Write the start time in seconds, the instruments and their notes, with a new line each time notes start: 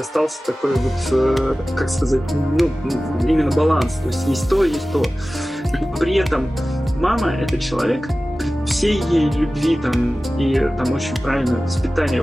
Already playing: analog synth pad D3 G#3 D4 A#4, felt piano D4, riser
0.14 shaker
0.44 felt piano C4, shaker
0.75 double bass section F2, analog synth pad D#3 G#3 F4, felt piano F4, kick, crash, sub drop, shaker
1.06 felt piano D#4, shaker
1.36 finger snap, kick, shaker
1.67 felt piano C4, shaker
1.98 kick, shaker
2.28 felt piano D#4, shaker
2.59 finger snap, kick, shaker
2.90 felt piano D4, shaker
3.20 felt piano F4, kick, shaker
3.51 felt piano D#4, shaker
3.81 finger snap, kick, shaker
4.12 felt piano C4, shaker
4.42 kick, shaker
4.73 felt piano D#4, shaker
5.03 finger snap, kick, shaker
5.34 felt piano D4, shaker
5.65 double bass section C2, analog synth pad C3 D#3 A#3, felt piano F4, kick, shaker
5.95 felt piano D#4, shaker
6.26 finger snap, kick, shaker
6.57 felt piano C4, shaker
6.87 kick, shaker
7.17 felt piano D#4, shaker
7.48 finger snap, kick, shaker
7.79 felt piano D4, shaker
8.09 double bass section D2, analog synth pad A#2 G#3 D4, felt piano F4, kick, shaker
8.40 felt piano D4, shaker
8.70 finger snap, kick, shaker
9.01 felt piano A#3, shaker
9.32 kick, shaker
9.63 felt piano D4, shaker
9.93 finger snap, kick, shaker
10.24 felt piano C4, shaker
10.54 double bass section F2, analog synth pad D#3 F4, felt piano F4, kick, shaker
10.85 felt piano D#4, shaker
11.15 finger snap, kick, shaker
11.46 felt piano C4, shaker
11.77 kick, shaker
12.08 felt piano D#4, shaker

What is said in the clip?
остался такой вот, э, как сказать, ну, именно баланс. То есть есть то, есть то. Но при этом мама— это человек, при всей ей любви там, и там очень правильное воспитание,